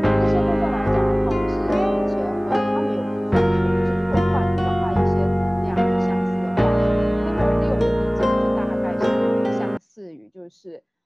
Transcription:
0.03 G#1 G#2 G#3 C4 G4
0.86 G#1 G#3 C4 F#4
0.94 G4
1.31 F4
1.68 G#3 C4 D4 G4
2.32 F4
2.50 G#3 C4 G5
2.54 G#4
3.32 F#1 F#3 A#3 F4
3.36 A#4
4.13 F#1 F#3 A#3 F4 F5
4.58 F#4
4.95 F#1 F#3 A#3 G#4
5.76 F#3 A#3 F5
6.57 A#1 A#2 G#3 A#3 D4
7.38 A#1 G#3 A#3 D4
7.81 A#4
8.19 G#3 A#3 C4 C5
9.01 G#3 A#3 C4 A#4
9.45 G4

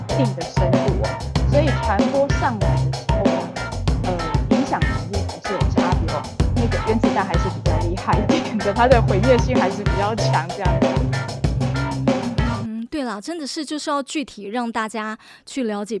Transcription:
0.09 C3 G3 D4 E4 A#4, closed hi-hat
0.25 closed hi-hat
0.40 muted clean electric guitar stroke, muted upright bass stroke, closed hi-hat
0.57 C3 G3 D4 E4 A#4, kick, closed hi-hat
0.72 G3 D4 E4 A#4, muted upright bass stroke, snare
0.88 C2, muted clean electric guitar stroke, kick, closed hi-hat
1.04 G3 D4 E4 A#4, closed hi-hat
1.19 C#2, muted clean electric guitar stroke, closed hi-hat
1.35 C2, kick, closed hi-hat
1.52 snare, closed hi-hat
1.67 G3 D4 E4 A#4, closed hi-hat
1.83 D#2, closed hi-hat
1.99 muted clean electric guitar stroke, snare
2.14 muted clean electric guitar stroke, muted upright bass stroke, closed hi-hat
2.30 E2 G3 D4 E4 A#4, kick, open hi-hat
2.46 muted clean electric guitar stroke, closed hi-hat
2.61 C2 G3 D4 E4 A#4, kick, closed hi-hat
2.77 closed hi-hat
2.92 muted clean electric guitar stroke, closed hi-hat
3.09 A#1 G3 D4 E4 A#4, kick, closed hi-hat
3.24 G3 D4 E4 A#4, snare
3.40 muted clean electric guitar stroke, closed hi-hat
3.56 A#1 G3 D4 E4 A#4, closed hi-hat
3.72 F#1, muted clean electric guitar stroke, closed hi-hat
3.87 F1, kick, closed hi-hat
4.04 snare, closed hi-hat
4.19 G3 C4 D#4 A4, closed hi-hat
4.34 A1, kick, closed hi-hat
4.51 muted clean electric guitar stroke, snare
4.66 muted clean electric guitar stroke, muted upright bass stroke, closed hi-hat
4.81 F1 G3 C4 D#4 A4, kick, open hi-hat
4.98 muted clean electric guitar stroke, closed hi-hat
5.13 F2, muted clean electric guitar stroke, closed hi-hat
5.29 muted clean electric guitar stroke, closed hi-hat
5.44 G3 C4 D#4 A4, muted upright bass stroke, closed hi-hat
5.61 F2, muted clean electric guitar stroke, kick, closed hi-hat
5.76 G3 C4 D#4 A4, muted upright bass stroke, snare
5.92 F1, muted clean electric guitar stroke, kick, closed hi-hat
6.08 G3 C4 D#4 A4, closed hi-hat
6.24 F#1, muted clean electric guitar stroke, closed hi-hat
6.40 F1, kick, closed hi-hat
6.56 snare, closed hi-hat
6.71 G3 C4 D#4 A4, closed hi-hat
6.87 G1, closed hi-hat
7.03 muted clean electric guitar stroke, snare
7.18 muted clean electric guitar stroke, muted upright bass stroke, closed hi-hat
7.33 A1 G3 C4 D#4 A4, kick, open hi-hat
7.50 muted clean electric guitar stroke, closed hi-hat
7.66 G1 G3 C4 D#4 A4, kick, closed hi-hat
7.81 closed hi-hat
7.97 muted clean electric guitar stroke, closed hi-hat
8.12 F1 G3 C4 D#4 A4, kick, closed hi-hat
8.29 muted clean electric guitar stroke, snare
8.45 muted clean electric guitar stroke, closed hi-hat
8.59 F1 G3 C4 D#4 A4, closed hi-hat
8.76 C#2 G3 C4 D#4 A4, closed hi-hat
8.91 C2, kick, closed hi-hat
9.08 snare, closed hi-hat
9.23 G3 D4 E4 A#4, closed hi-hat
9.39 E2, kick, closed hi-hat
9.54 muted clean electric guitar stroke, snare
9.71 muted clean electric guitar stroke, closed hi-hat
9.86 G3 D4 E4 A#4, kick, open hi-hat
10.03 muted clean electric guitar stroke, closed hi-hat
10.17 C3 G3 D4 E4 A#4, closed hi-hat
10.33 closed hi-hat
10.49 muted upright bass stroke, muted clean electric guitar stroke, closed hi-hat
10.65 C3 G3 D4 E4 A#4, kick, closed hi-hat
10.80 G3 D4 E4 A#4, muted upright bass stroke, snare
10.96 C3, muted clean electric guitar stroke, kick, closed hi-hat
11.13 G3 D4 E4 A#4, closed hi-hat
11.28 C#2, muted clean electric guitar stroke, closed hi-hat
11.44 C2, kick, closed hi-hat
11.61 snare, closed hi-hat
11.74 G3 D4 E4 A#4, closed hi-hat
11.91 C2, closed hi-hat
12.07 muted clean electric guitar stroke, snare
12.23 muted clean electric guitar stroke, muted upright bass stroke, closed hi-hat
12.38 D#2 G3 D4 E4 A#4, kick, open hi-hat
12.55 muted clean electric guitar stroke, closed hi-hat

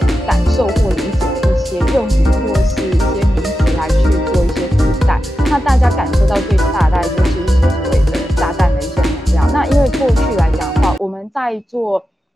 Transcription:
Already playing: C4 D4 F4 A4 C5 D5 F5 A5
0.01 C4 D4 F4 A4, kick, shaker
0.09 snare, closed hi-hat, shaker
0.31 A#1 D5, open hi-hat, shaker
0.46 D2 C4 D4 F4 A4, closed hi-hat, shaker
0.53 closed hi-hat, shaker
0.69 E5, cross-stick, shaker
0.76 F1, kick, open hi-hat, high bongo, shaker
0.91 closed hi-hat, high bongo, shaker
0.98 snare, closed hi-hat, shaker
1.12 kick, shaker
1.20 C4 D4 F4 A4, open hi-hat, shaker
1.35 shaker
1.43 D#4 G4 A#4 C5, kick, closed hi-hat, shaker
1.66 open hi-hat, shaker
1.80 C4 D#4 G4 A#4, kick, shaker
1.88 snare, closed hi-hat, shaker
2.02 A#5
2.10 G#1, open hi-hat, shaker
2.24 C2 C4 D#4 G4 A#4, closed hi-hat, shaker
2.32 closed hi-hat, shaker
2.47 cross-stick, shaker
2.55 D#1 D#5, kick, open hi-hat, shaker
2.69 closed hi-hat, shaker
2.77 snare, closed hi-hat, shaker
2.92 kick, shaker
2.99 C4 D#4 G4 A#4, open hi-hat, shaker
3.14 shaker
3.21 kick, closed hi-hat, shaker
3.37 high bongo, shaker
3.45 D#5, open hi-hat, shaker
3.59 C4 D#4 G4 A#4, kick, shaker
3.67 snare, closed hi-hat, shaker
3.82 shaker
3.89 G#1 C5, cross-stick, open hi-hat, shaker
4.04 C2 C4 D#4 G4 A#4, closed hi-hat, shaker
4.12 closed hi-hat, shaker
4.26 A#4, cross-stick, shaker
4.34 D#1, kick, open hi-hat, high bongo, shaker
4.49 closed hi-hat, high bongo, shaker
4.56 snare, closed hi-hat, shaker
4.71 G#2, kick, shaker
4.79 D#1 C4 D#4 G4 A#4, open hi-hat, shaker
4.94 closed hi-hat, shaker
5.01 D4 E4 B4 B5, kick, closed hi-hat, shaker
5.23 D5, open hi-hat, shaker
5.31 B5
5.39 D4 E4 G4 B4, kick, shaker
5.46 snare, closed hi-hat, shaker
5.69 C2, open hi-hat, shaker
5.83 E2 D4 E4 G4 B4, closed hi-hat, shaker
5.91 closed hi-hat, shaker
6.06 cross-stick, shaker
6.13 G1 C5, kick, open hi-hat, shaker
6.28 closed hi-hat, shaker
6.36 snare, closed hi-hat, shaker
6.50 kick, shaker
6.58 D4 E4 G4 B4, open hi-hat, shaker
6.73 shaker
6.80 kick, closed hi-hat, shaker
6.95 high bongo
7.03 D5, open hi-hat, shaker
7.18 D4 E4 G4 B4, kick, shaker
7.25 snare, closed hi-hat, shaker
7.48 C2 B4, open hi-hat, shaker
7.62 E2 D4 E4 G4 B4, closed hi-hat, shaker
7.70 closed hi-hat, shaker
7.85 C5, cross-stick, shaker
7.92 G1, kick, open hi-hat, high bongo, shaker
8.07 closed hi-hat, high bongo, shaker
8.15 snare, closed hi-hat, shaker
8.30 kick, shaker
8.37 D4 E4 G4 B4, open hi-hat, shaker
8.52 shaker
8.59 C#4 D#4 F#4 C#5, kick, closed hi-hat, shaker
8.79 A#5, open hi-hat, shaker
8.85 C#5
8.97 C#4 D#4 F#4 A#4, kick, shaker
9.04 snare, closed hi-hat, shaker
9.26 B1, open hi-hat, shaker
9.42 D#2 C#4 D#4 F#4 A#4, closed hi-hat, shaker
9.48 closed hi-hat, shaker
9.64 cross-stick, shaker
9.71 F#1 D#5, kick, open hi-hat, shaker
9.86 closed hi-hat, shaker
9.93 snare, closed hi-hat, shaker
10.09 kick, shaker
10.16 C#4 D#4 F#4 A#4, open hi-hat, shaker
10.31 shaker
10.39 kick, closed hi-hat, shaker
10.54 high bongo, shaker
10.61 F#5, open hi-hat, shaker
10.75 C#4 D#4 F#4 A#4, kick, shaker
10.83 snare, closed hi-hat, shaker

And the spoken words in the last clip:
感受或理解的一些用语或是一些名词来去做一些替代，那大家感受到最大大概就是一些所谓的炸弹的一些能量。那因为过去来讲的话，我们在做